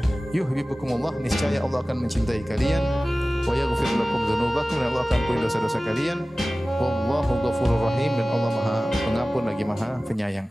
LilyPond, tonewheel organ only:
\new Staff \with { instrumentName = "Tonewheel organ" } { \time 12/8 \key ees \major \tempo 4. = 47 <d aes g' c''>1. | <g des' f' c''>1. | }